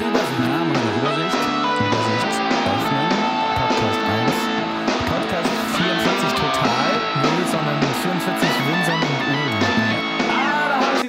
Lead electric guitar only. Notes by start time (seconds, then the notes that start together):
1.06 E5
1.64 B4
1.95 B4
2.25 G4
2.85 A4
3.73 A4
4.30 A4
5.75 E5 A5
6.07 D5 G5
6.34 C5 E5
6.67 E5
8.43 B5
8.60 C#6
8.73 A5
8.90 B5
9.04 C#6
9.22 A5
9.33 B5
9.48 C#6
9.63 A5
9.91 C#6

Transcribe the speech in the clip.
Übersicht. Na, mach ich mal Übersicht. Übersicht öffnen. Podcast 1. Podcast 44 total. Nee, sondern 44 Winson und Urli. Ja. Ah, da habe ich sie,